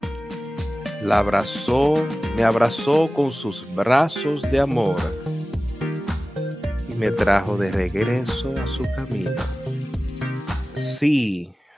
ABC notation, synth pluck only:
X:1
M:4/4
L:1/16
Q:1/4=109
K:Eb
V:1 name="Synth pluck"
[B,CE]4 z8 z2 [B,CE] z | [A,FG]4 z8 z2 [A,FG] z | [B,EFG]4 z6 [B,EFG]3 z3 | [B,DFB]4 z6 [B,DFB]3 z [B,CEG]2- |
[B,CEG]4 z6 [B,CEG]3 z3 |]